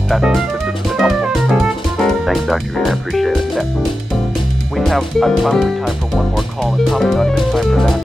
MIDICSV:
0, 0, Header, 1, 7, 480
1, 0, Start_track
1, 0, Key_signature, -1, "major"
1, 0, Tempo, 250941
1, 182, Time_signature, 4, 2, 24, 8
1, 15358, End_track
2, 0, Start_track
2, 0, Title_t, "Trumpet"
2, 0, Program_c, 0, 56
2, 430, Note_on_c, 0, 75, 99
2, 652, Note_on_c, 0, 77, 106
2, 681, Note_off_c, 0, 75, 0
2, 888, Note_off_c, 0, 77, 0
2, 899, Note_on_c, 0, 74, 94
2, 1121, Note_on_c, 0, 75, 108
2, 1150, Note_off_c, 0, 74, 0
2, 1375, Note_off_c, 0, 75, 0
2, 1387, Note_on_c, 0, 67, 56
2, 1647, Note_on_c, 0, 72, 88
2, 1676, Note_off_c, 0, 67, 0
2, 1869, Note_off_c, 0, 72, 0
2, 1880, Note_on_c, 0, 75, 107
2, 2110, Note_on_c, 0, 74, 97
2, 2139, Note_off_c, 0, 75, 0
2, 2367, Note_on_c, 0, 72, 97
2, 2395, Note_off_c, 0, 74, 0
2, 2584, Note_on_c, 0, 70, 89
2, 2613, Note_off_c, 0, 72, 0
2, 2819, Note_off_c, 0, 70, 0
2, 2830, Note_on_c, 0, 68, 91
2, 3057, Note_on_c, 0, 69, 110
2, 3086, Note_off_c, 0, 68, 0
2, 3312, Note_off_c, 0, 69, 0
2, 3323, Note_on_c, 0, 60, 47
2, 3529, Note_on_c, 0, 65, 91
2, 3557, Note_off_c, 0, 60, 0
2, 3759, Note_off_c, 0, 65, 0
2, 3770, Note_on_c, 0, 69, 89
2, 4006, Note_on_c, 0, 70, 87
2, 4035, Note_off_c, 0, 69, 0
2, 4769, Note_off_c, 0, 70, 0
2, 15358, End_track
3, 0, Start_track
3, 0, Title_t, "Alto saxophone"
3, 0, Program_c, 1, 65
3, 5992, Note_on_c, 1, 67, 84
3, 6671, Note_off_c, 1, 67, 0
3, 6737, Note_on_c, 1, 64, 61
3, 7351, Note_off_c, 1, 64, 0
3, 9852, Note_on_c, 1, 70, 92
3, 10525, Note_off_c, 1, 70, 0
3, 10574, Note_on_c, 1, 67, 79
3, 11192, Note_off_c, 1, 67, 0
3, 12975, Note_on_c, 1, 70, 80
3, 13198, Note_on_c, 1, 69, 79
3, 13227, Note_off_c, 1, 70, 0
3, 13464, Note_on_c, 1, 72, 86
3, 13492, Note_off_c, 1, 69, 0
3, 13684, Note_on_c, 1, 74, 87
3, 13712, Note_off_c, 1, 72, 0
3, 13929, Note_on_c, 1, 73, 87
3, 13958, Note_off_c, 1, 74, 0
3, 14156, Note_on_c, 1, 72, 89
3, 14184, Note_off_c, 1, 73, 0
3, 14399, Note_off_c, 1, 72, 0
3, 14411, Note_on_c, 1, 70, 83
3, 14604, Note_on_c, 1, 69, 89
3, 14633, Note_off_c, 1, 70, 0
3, 14848, Note_off_c, 1, 69, 0
3, 14859, Note_on_c, 1, 60, 45
3, 15089, Note_on_c, 1, 64, 75
3, 15118, Note_off_c, 1, 60, 0
3, 15352, Note_off_c, 1, 64, 0
3, 15358, End_track
4, 0, Start_track
4, 0, Title_t, "Grand piano"
4, 0, Program_c, 2, 0
4, 423, Note_on_c, 2, 55, 69
4, 430, Note_on_c, 2, 60, 77
4, 433, Note_on_c, 2, 65, 67
4, 452, Note_on_c, 2, 69, 85
4, 623, Note_off_c, 2, 55, 0
4, 626, Note_off_c, 2, 60, 0
4, 628, Note_off_c, 2, 65, 0
4, 637, Note_off_c, 2, 69, 0
4, 1881, Note_on_c, 2, 55, 76
4, 1888, Note_on_c, 2, 60, 71
4, 1898, Note_on_c, 2, 65, 67
4, 1903, Note_on_c, 2, 72, 85
4, 2071, Note_off_c, 2, 55, 0
4, 2074, Note_off_c, 2, 60, 0
4, 2079, Note_off_c, 2, 65, 0
4, 2082, Note_off_c, 2, 72, 0
4, 2853, Note_on_c, 2, 55, 76
4, 2862, Note_on_c, 2, 60, 69
4, 2870, Note_on_c, 2, 65, 70
4, 2882, Note_on_c, 2, 69, 88
4, 3036, Note_off_c, 2, 55, 0
4, 3040, Note_off_c, 2, 60, 0
4, 3044, Note_off_c, 2, 65, 0
4, 3050, Note_off_c, 2, 69, 0
4, 3797, Note_on_c, 2, 56, 95
4, 3804, Note_on_c, 2, 61, 78
4, 3811, Note_on_c, 2, 66, 83
4, 3827, Note_on_c, 2, 70, 99
4, 3987, Note_off_c, 2, 56, 0
4, 3991, Note_off_c, 2, 61, 0
4, 3995, Note_off_c, 2, 66, 0
4, 4002, Note_off_c, 2, 70, 0
4, 5251, Note_on_c, 2, 56, 72
4, 5268, Note_on_c, 2, 61, 61
4, 5272, Note_on_c, 2, 70, 82
4, 5279, Note_on_c, 2, 66, 67
4, 5434, Note_off_c, 2, 56, 0
4, 5442, Note_off_c, 2, 61, 0
4, 5444, Note_off_c, 2, 70, 0
4, 5448, Note_off_c, 2, 66, 0
4, 7165, Note_on_c, 2, 52, 55
4, 7171, Note_on_c, 2, 57, 47
4, 7191, Note_on_c, 2, 67, 59
4, 7192, Note_on_c, 2, 62, 58
4, 7351, Note_off_c, 2, 52, 0
4, 7354, Note_off_c, 2, 57, 0
4, 7364, Note_off_c, 2, 67, 0
4, 7365, Note_off_c, 2, 62, 0
4, 7844, Note_on_c, 2, 50, 55
4, 7857, Note_on_c, 2, 55, 50
4, 7868, Note_on_c, 2, 60, 51
4, 7874, Note_on_c, 2, 65, 59
4, 8101, Note_off_c, 2, 50, 0
4, 8108, Note_off_c, 2, 55, 0
4, 8113, Note_off_c, 2, 60, 0
4, 8116, Note_off_c, 2, 65, 0
4, 9094, Note_on_c, 2, 50, 62
4, 9100, Note_on_c, 2, 55, 59
4, 9107, Note_on_c, 2, 60, 61
4, 9114, Note_on_c, 2, 62, 75
4, 9277, Note_off_c, 2, 50, 0
4, 9280, Note_off_c, 2, 55, 0
4, 9284, Note_off_c, 2, 60, 0
4, 9287, Note_off_c, 2, 62, 0
4, 10034, Note_on_c, 2, 50, 66
4, 10057, Note_on_c, 2, 55, 65
4, 10057, Note_on_c, 2, 60, 68
4, 10072, Note_on_c, 2, 65, 86
4, 10228, Note_off_c, 2, 50, 0
4, 10239, Note_off_c, 2, 55, 0
4, 10239, Note_off_c, 2, 60, 0
4, 10247, Note_off_c, 2, 65, 0
4, 10538, Note_on_c, 2, 55, 72
4, 10539, Note_on_c, 2, 50, 84
4, 10547, Note_on_c, 2, 60, 71
4, 10566, Note_on_c, 2, 67, 94
4, 10720, Note_off_c, 2, 55, 0
4, 10721, Note_off_c, 2, 50, 0
4, 10725, Note_off_c, 2, 60, 0
4, 10734, Note_off_c, 2, 67, 0
4, 11694, Note_on_c, 2, 50, 60
4, 11700, Note_on_c, 2, 55, 55
4, 11713, Note_on_c, 2, 60, 58
4, 11720, Note_on_c, 2, 65, 64
4, 11949, Note_off_c, 2, 50, 0
4, 11952, Note_off_c, 2, 55, 0
4, 11959, Note_off_c, 2, 60, 0
4, 11962, Note_off_c, 2, 65, 0
4, 13394, Note_on_c, 2, 55, 80
4, 13398, Note_on_c, 2, 60, 76
4, 13412, Note_on_c, 2, 65, 69
4, 13412, Note_on_c, 2, 67, 84
4, 13590, Note_off_c, 2, 55, 0
4, 13592, Note_off_c, 2, 60, 0
4, 13599, Note_off_c, 2, 65, 0
4, 13599, Note_off_c, 2, 67, 0
4, 14835, Note_on_c, 2, 55, 65
4, 14848, Note_on_c, 2, 60, 70
4, 14858, Note_on_c, 2, 65, 63
4, 14873, Note_on_c, 2, 69, 75
4, 15031, Note_off_c, 2, 55, 0
4, 15037, Note_off_c, 2, 60, 0
4, 15043, Note_off_c, 2, 65, 0
4, 15050, Note_off_c, 2, 69, 0
4, 15358, End_track
5, 0, Start_track
5, 0, Title_t, "Upright bass"
5, 0, Program_c, 3, 32
5, 174, Note_on_c, 3, 36, 79
5, 643, Note_off_c, 3, 36, 0
5, 656, Note_on_c, 3, 39, 81
5, 1123, Note_off_c, 3, 39, 0
5, 1146, Note_on_c, 3, 43, 81
5, 1608, Note_off_c, 3, 43, 0
5, 1622, Note_on_c, 3, 41, 82
5, 2086, Note_off_c, 3, 41, 0
5, 2104, Note_on_c, 3, 46, 82
5, 2566, Note_off_c, 3, 46, 0
5, 2574, Note_on_c, 3, 48, 95
5, 3041, Note_off_c, 3, 48, 0
5, 3058, Note_on_c, 3, 45, 87
5, 3316, Note_off_c, 3, 45, 0
5, 3532, Note_on_c, 3, 41, 78
5, 3999, Note_off_c, 3, 41, 0
5, 4012, Note_on_c, 3, 42, 81
5, 4172, Note_off_c, 3, 42, 0
5, 4172, Note_on_c, 3, 40, 57
5, 4316, Note_off_c, 3, 40, 0
5, 4328, Note_on_c, 3, 37, 72
5, 4480, Note_off_c, 3, 37, 0
5, 4498, Note_on_c, 3, 39, 90
5, 4962, Note_off_c, 3, 39, 0
5, 4972, Note_on_c, 3, 37, 83
5, 5233, Note_off_c, 3, 37, 0
5, 5460, Note_on_c, 3, 36, 86
5, 5717, Note_off_c, 3, 36, 0
5, 5930, Note_on_c, 3, 41, 74
5, 6398, Note_off_c, 3, 41, 0
5, 6411, Note_on_c, 3, 40, 91
5, 6871, Note_off_c, 3, 40, 0
5, 6882, Note_on_c, 3, 36, 77
5, 7355, Note_off_c, 3, 36, 0
5, 7371, Note_on_c, 3, 33, 72
5, 7839, Note_off_c, 3, 33, 0
5, 7858, Note_on_c, 3, 34, 88
5, 8323, Note_off_c, 3, 34, 0
5, 8333, Note_on_c, 3, 36, 84
5, 8801, Note_off_c, 3, 36, 0
5, 8816, Note_on_c, 3, 38, 71
5, 9283, Note_off_c, 3, 38, 0
5, 9299, Note_on_c, 3, 40, 90
5, 9765, Note_off_c, 3, 40, 0
5, 9781, Note_on_c, 3, 39, 76
5, 10031, Note_off_c, 3, 39, 0
5, 10269, Note_on_c, 3, 46, 89
5, 10731, Note_off_c, 3, 46, 0
5, 10745, Note_on_c, 3, 43, 86
5, 11209, Note_off_c, 3, 43, 0
5, 11225, Note_on_c, 3, 38, 82
5, 11690, Note_off_c, 3, 38, 0
5, 11711, Note_on_c, 3, 31, 76
5, 12167, Note_off_c, 3, 31, 0
5, 12178, Note_on_c, 3, 34, 80
5, 12647, Note_off_c, 3, 34, 0
5, 12657, Note_on_c, 3, 36, 80
5, 13127, Note_off_c, 3, 36, 0
5, 13141, Note_on_c, 3, 31, 81
5, 13609, Note_off_c, 3, 31, 0
5, 13624, Note_on_c, 3, 29, 79
5, 14091, Note_off_c, 3, 29, 0
5, 14105, Note_on_c, 3, 34, 91
5, 14571, Note_off_c, 3, 34, 0
5, 14581, Note_on_c, 3, 36, 81
5, 15049, Note_off_c, 3, 36, 0
5, 15069, Note_on_c, 3, 40, 93
5, 15358, Note_off_c, 3, 40, 0
5, 15358, End_track
6, 0, Start_track
6, 0, Title_t, "Muted upright bass strokes"
6, 3325, Note_on_c, 9, 29, 37
6, 3517, Note_off_c, 9, 29, 0
6, 5259, Note_on_c, 9, 29, 42
6, 5450, Note_off_c, 9, 29, 0
6, 5727, Note_on_c, 9, 29, 47
6, 5918, Note_off_c, 9, 29, 0
6, 10043, Note_on_c, 9, 29, 42
6, 10234, Note_off_c, 9, 29, 0
6, 15358, End_track
7, 0, Start_track
7, 0, Title_t, "Drums"
7, 168, Note_on_c, 9, 51, 62
7, 181, Note_on_c, 9, 36, 22
7, 360, Note_off_c, 9, 51, 0
7, 373, Note_off_c, 9, 36, 0
7, 654, Note_on_c, 9, 44, 54
7, 654, Note_on_c, 9, 51, 65
7, 664, Note_on_c, 9, 36, 28
7, 664, Note_on_c, 9, 38, 72
7, 846, Note_off_c, 9, 44, 0
7, 846, Note_off_c, 9, 51, 0
7, 855, Note_off_c, 9, 36, 0
7, 855, Note_off_c, 9, 38, 0
7, 949, Note_on_c, 9, 51, 47
7, 1140, Note_off_c, 9, 51, 0
7, 1151, Note_on_c, 9, 36, 24
7, 1152, Note_on_c, 9, 51, 60
7, 1342, Note_off_c, 9, 36, 0
7, 1343, Note_off_c, 9, 51, 0
7, 1424, Note_on_c, 9, 38, 46
7, 1615, Note_on_c, 9, 44, 55
7, 1615, Note_on_c, 9, 51, 70
7, 1616, Note_off_c, 9, 38, 0
7, 1625, Note_on_c, 9, 36, 17
7, 1625, Note_on_c, 9, 38, 70
7, 1807, Note_off_c, 9, 44, 0
7, 1807, Note_off_c, 9, 51, 0
7, 1816, Note_off_c, 9, 38, 0
7, 1817, Note_off_c, 9, 36, 0
7, 1894, Note_on_c, 9, 51, 52
7, 2085, Note_off_c, 9, 51, 0
7, 2097, Note_on_c, 9, 51, 62
7, 2104, Note_on_c, 9, 36, 20
7, 2288, Note_off_c, 9, 51, 0
7, 2296, Note_off_c, 9, 36, 0
7, 2577, Note_on_c, 9, 44, 63
7, 2577, Note_on_c, 9, 51, 71
7, 2582, Note_on_c, 9, 36, 22
7, 2586, Note_on_c, 9, 38, 72
7, 2768, Note_off_c, 9, 44, 0
7, 2768, Note_off_c, 9, 51, 0
7, 2774, Note_off_c, 9, 36, 0
7, 2777, Note_off_c, 9, 38, 0
7, 2852, Note_on_c, 9, 51, 45
7, 3043, Note_off_c, 9, 51, 0
7, 3052, Note_on_c, 9, 51, 70
7, 3061, Note_on_c, 9, 36, 26
7, 3223, Note_on_c, 9, 38, 29
7, 3244, Note_off_c, 9, 51, 0
7, 3252, Note_off_c, 9, 36, 0
7, 3375, Note_off_c, 9, 38, 0
7, 3375, Note_on_c, 9, 38, 38
7, 3521, Note_on_c, 9, 44, 59
7, 3521, Note_on_c, 9, 51, 71
7, 3531, Note_off_c, 9, 38, 0
7, 3531, Note_on_c, 9, 38, 73
7, 3537, Note_on_c, 9, 36, 25
7, 3713, Note_off_c, 9, 44, 0
7, 3713, Note_off_c, 9, 51, 0
7, 3722, Note_off_c, 9, 38, 0
7, 3728, Note_off_c, 9, 36, 0
7, 3807, Note_on_c, 9, 51, 47
7, 3817, Note_on_c, 9, 38, 36
7, 3998, Note_off_c, 9, 51, 0
7, 4000, Note_on_c, 9, 51, 62
7, 4008, Note_off_c, 9, 38, 0
7, 4018, Note_on_c, 9, 36, 20
7, 4191, Note_off_c, 9, 51, 0
7, 4209, Note_off_c, 9, 36, 0
7, 4490, Note_on_c, 9, 44, 61
7, 4490, Note_on_c, 9, 51, 65
7, 4499, Note_on_c, 9, 38, 75
7, 4500, Note_on_c, 9, 36, 20
7, 4681, Note_off_c, 9, 44, 0
7, 4681, Note_off_c, 9, 51, 0
7, 4691, Note_off_c, 9, 36, 0
7, 4691, Note_off_c, 9, 38, 0
7, 4775, Note_on_c, 9, 51, 45
7, 4966, Note_off_c, 9, 51, 0
7, 4974, Note_on_c, 9, 51, 57
7, 4978, Note_on_c, 9, 36, 23
7, 5166, Note_off_c, 9, 51, 0
7, 5169, Note_off_c, 9, 36, 0
7, 5450, Note_on_c, 9, 44, 61
7, 5450, Note_on_c, 9, 51, 65
7, 5458, Note_on_c, 9, 36, 21
7, 5460, Note_on_c, 9, 38, 67
7, 5641, Note_off_c, 9, 44, 0
7, 5641, Note_off_c, 9, 51, 0
7, 5650, Note_off_c, 9, 36, 0
7, 5651, Note_off_c, 9, 38, 0
7, 5932, Note_on_c, 9, 51, 56
7, 5938, Note_on_c, 9, 36, 19
7, 6123, Note_off_c, 9, 51, 0
7, 6129, Note_off_c, 9, 36, 0
7, 6403, Note_on_c, 9, 44, 54
7, 6403, Note_on_c, 9, 51, 59
7, 6413, Note_on_c, 9, 38, 67
7, 6417, Note_on_c, 9, 36, 25
7, 6595, Note_off_c, 9, 44, 0
7, 6595, Note_off_c, 9, 51, 0
7, 6604, Note_off_c, 9, 38, 0
7, 6608, Note_off_c, 9, 36, 0
7, 6688, Note_on_c, 9, 51, 45
7, 6698, Note_on_c, 9, 38, 44
7, 6880, Note_off_c, 9, 51, 0
7, 6886, Note_on_c, 9, 51, 64
7, 6889, Note_off_c, 9, 38, 0
7, 6894, Note_on_c, 9, 36, 18
7, 7077, Note_off_c, 9, 51, 0
7, 7085, Note_off_c, 9, 36, 0
7, 7364, Note_on_c, 9, 44, 58
7, 7364, Note_on_c, 9, 51, 72
7, 7373, Note_on_c, 9, 38, 62
7, 7377, Note_on_c, 9, 36, 21
7, 7555, Note_off_c, 9, 44, 0
7, 7555, Note_off_c, 9, 51, 0
7, 7564, Note_off_c, 9, 38, 0
7, 7569, Note_off_c, 9, 36, 0
7, 7643, Note_on_c, 9, 51, 47
7, 7835, Note_off_c, 9, 51, 0
7, 7844, Note_on_c, 9, 51, 56
7, 7859, Note_on_c, 9, 36, 19
7, 8035, Note_off_c, 9, 51, 0
7, 8050, Note_off_c, 9, 36, 0
7, 8320, Note_on_c, 9, 44, 54
7, 8320, Note_on_c, 9, 51, 70
7, 8329, Note_on_c, 9, 38, 64
7, 8341, Note_on_c, 9, 36, 18
7, 8511, Note_off_c, 9, 44, 0
7, 8511, Note_off_c, 9, 51, 0
7, 8521, Note_off_c, 9, 38, 0
7, 8532, Note_off_c, 9, 36, 0
7, 8613, Note_on_c, 9, 51, 44
7, 8804, Note_off_c, 9, 51, 0
7, 8805, Note_on_c, 9, 51, 64
7, 8822, Note_on_c, 9, 36, 23
7, 8996, Note_off_c, 9, 51, 0
7, 9013, Note_off_c, 9, 36, 0
7, 9287, Note_on_c, 9, 44, 63
7, 9287, Note_on_c, 9, 51, 65
7, 9296, Note_on_c, 9, 38, 72
7, 9305, Note_on_c, 9, 36, 20
7, 9478, Note_off_c, 9, 44, 0
7, 9478, Note_off_c, 9, 51, 0
7, 9488, Note_off_c, 9, 38, 0
7, 9496, Note_off_c, 9, 36, 0
7, 9579, Note_on_c, 9, 51, 50
7, 9588, Note_on_c, 9, 38, 55
7, 9770, Note_off_c, 9, 51, 0
7, 9777, Note_on_c, 9, 51, 55
7, 9780, Note_off_c, 9, 38, 0
7, 9789, Note_on_c, 9, 36, 19
7, 9968, Note_off_c, 9, 51, 0
7, 9980, Note_off_c, 9, 36, 0
7, 10268, Note_on_c, 9, 44, 52
7, 10268, Note_on_c, 9, 51, 67
7, 10270, Note_on_c, 9, 36, 27
7, 10278, Note_on_c, 9, 38, 63
7, 10460, Note_off_c, 9, 44, 0
7, 10460, Note_off_c, 9, 51, 0
7, 10462, Note_off_c, 9, 36, 0
7, 10469, Note_off_c, 9, 38, 0
7, 10532, Note_on_c, 9, 51, 49
7, 10724, Note_off_c, 9, 51, 0
7, 10742, Note_on_c, 9, 51, 59
7, 10751, Note_on_c, 9, 36, 22
7, 10933, Note_off_c, 9, 51, 0
7, 10942, Note_off_c, 9, 36, 0
7, 11224, Note_on_c, 9, 44, 63
7, 11224, Note_on_c, 9, 51, 61
7, 11229, Note_on_c, 9, 36, 20
7, 11233, Note_on_c, 9, 38, 68
7, 11415, Note_off_c, 9, 44, 0
7, 11415, Note_off_c, 9, 51, 0
7, 11420, Note_off_c, 9, 36, 0
7, 11425, Note_off_c, 9, 38, 0
7, 11500, Note_on_c, 9, 51, 48
7, 11508, Note_on_c, 9, 36, 52
7, 11691, Note_off_c, 9, 51, 0
7, 11697, Note_on_c, 9, 51, 57
7, 11699, Note_off_c, 9, 36, 0
7, 11710, Note_on_c, 9, 36, 24
7, 11888, Note_off_c, 9, 51, 0
7, 11901, Note_off_c, 9, 36, 0
7, 12179, Note_on_c, 9, 44, 53
7, 12179, Note_on_c, 9, 51, 63
7, 12185, Note_on_c, 9, 36, 26
7, 12188, Note_on_c, 9, 38, 69
7, 12370, Note_off_c, 9, 44, 0
7, 12370, Note_off_c, 9, 51, 0
7, 12377, Note_off_c, 9, 36, 0
7, 12379, Note_off_c, 9, 38, 0
7, 12454, Note_on_c, 9, 51, 42
7, 12645, Note_off_c, 9, 51, 0
7, 12658, Note_on_c, 9, 51, 61
7, 12666, Note_on_c, 9, 36, 23
7, 12849, Note_off_c, 9, 51, 0
7, 12857, Note_off_c, 9, 36, 0
7, 13128, Note_on_c, 9, 44, 59
7, 13128, Note_on_c, 9, 51, 74
7, 13138, Note_on_c, 9, 38, 72
7, 13144, Note_on_c, 9, 36, 25
7, 13320, Note_off_c, 9, 44, 0
7, 13320, Note_off_c, 9, 51, 0
7, 13329, Note_off_c, 9, 38, 0
7, 13335, Note_off_c, 9, 36, 0
7, 13419, Note_on_c, 9, 51, 45
7, 13610, Note_off_c, 9, 51, 0
7, 13616, Note_on_c, 9, 51, 55
7, 13626, Note_on_c, 9, 36, 20
7, 13808, Note_off_c, 9, 51, 0
7, 13818, Note_off_c, 9, 36, 0
7, 14097, Note_on_c, 9, 44, 50
7, 14097, Note_on_c, 9, 51, 70
7, 14105, Note_on_c, 9, 36, 18
7, 14106, Note_on_c, 9, 38, 69
7, 14267, Note_off_c, 9, 38, 0
7, 14267, Note_on_c, 9, 38, 30
7, 14288, Note_off_c, 9, 44, 0
7, 14288, Note_off_c, 9, 51, 0
7, 14296, Note_off_c, 9, 36, 0
7, 14374, Note_on_c, 9, 51, 49
7, 14435, Note_off_c, 9, 38, 0
7, 14435, Note_on_c, 9, 38, 45
7, 14565, Note_off_c, 9, 51, 0
7, 14583, Note_on_c, 9, 51, 71
7, 14589, Note_on_c, 9, 36, 24
7, 14627, Note_off_c, 9, 38, 0
7, 14774, Note_off_c, 9, 51, 0
7, 14781, Note_off_c, 9, 36, 0
7, 14877, Note_on_c, 9, 38, 31
7, 15068, Note_off_c, 9, 38, 0
7, 15071, Note_on_c, 9, 44, 54
7, 15071, Note_on_c, 9, 51, 71
7, 15075, Note_on_c, 9, 36, 22
7, 15081, Note_on_c, 9, 38, 71
7, 15263, Note_off_c, 9, 44, 0
7, 15263, Note_off_c, 9, 51, 0
7, 15266, Note_off_c, 9, 36, 0
7, 15272, Note_off_c, 9, 38, 0
7, 15358, End_track
0, 0, End_of_file